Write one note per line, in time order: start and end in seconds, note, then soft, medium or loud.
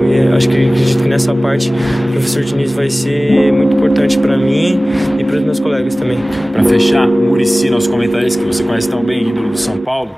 0.00 2.86 C3 medium
0.00 2.87 G#3 medium
0.00 2.91 C4 medium
0.00 2.88 F4 medium
0.00 2.89 F#4 medium
0.00 2.90 A#4 medium
3.29 6.55 G#3 medium
3.29 6.56 C4 medium
3.29 6.57 C#4 medium
3.35 6.58 F4 medium
3.35 6.59 C5 medium
6.58 9.84 G#3 medium
6.58 9.85 C4 medium
6.58 9.85 F4 medium
6.64 9.85 F#4 medium
6.64 9.85 A#4 medium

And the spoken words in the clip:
E é, acho que acredito que nessa parte o professor Diniz vai ser muito importante para mim e para os meus colegas também. Pra fechar, o Murici, nosso comentarista, que você conhece tão bem, ídolo do São Paulo,